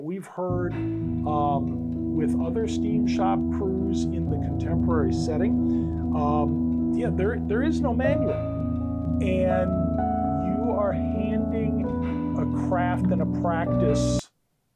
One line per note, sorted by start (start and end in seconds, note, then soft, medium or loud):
0.49 2.40 A1 soft
0.75 1.14 E4 soft
1.01 1.39 E2 soft
1.26 1.64 E4 soft
1.49 1.87 E2 soft
1.72 2.11 B3 soft
1.96 2.34 E4 soft
2.19 2.57 E2 soft
2.43 2.81 B3 soft
2.67 3.04 E4 soft
2.90 3.27 E2 soft
3.14 3.50 E4 soft
3.35 3.73 E2 soft
3.60 3.96 B3 soft
3.80 4.17 E4 soft
4.05 4.40 E2 soft
4.27 5.99 A1 soft
4.49 4.84 E4 soft
4.71 5.05 E2 soft
4.94 5.28 E4 soft
5.15 5.49 E2 soft
5.36 5.71 B3 soft
5.58 5.94 E4 soft
5.79 6.17 E2 soft
6.03 6.42 B3 soft
6.27 6.67 E4 soft
6.53 6.93 E2 soft
6.79 7.19 E4 soft
7.04 7.46 E2 soft
7.29 7.72 B3 soft
7.56 7.97 E4 soft
7.81 8.06 E2 soft
8.04 9.95 A1 soft
8.04 9.52 D#5 medium
8.31 8.71 C#4 soft
8.57 8.96 E2 soft
8.80 9.20 C#4 soft
9.04 9.43 E2 soft
9.28 9.67 A3 soft
9.50 9.90 C#4 soft
9.50 9.98 E5 soft
9.76 10.13 E2 soft
9.98 10.36 A3 soft
9.98 11.83 F#5 medium
10.23 10.59 C#4 soft
10.46 10.82 E2 soft
10.69 11.05 C#4 soft
10.91 11.27 E2 soft
11.14 11.51 A3 soft
11.39 11.75 C#4 soft
11.61 11.84 E2 soft
11.84 13.66 E2 soft
11.84 13.68 B4 medium
12.10 12.46 D4 soft
12.33 12.68 B2 soft
12.54 12.90 D4 soft
12.78 13.14 B2 soft
13.01 13.37 F#3 soft
13.22 13.59 D4 soft
13.48 13.69 B2 soft
13.66 14.19 B1 soft
13.66 14.19 D5 medium
13.91 14.19 D4 soft
14.12 14.19 F#2 soft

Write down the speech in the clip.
we've heard um, with other steam shop crews in the contemporary setting. Um, yeah, there there is no manual, and you are handing a craft and a practice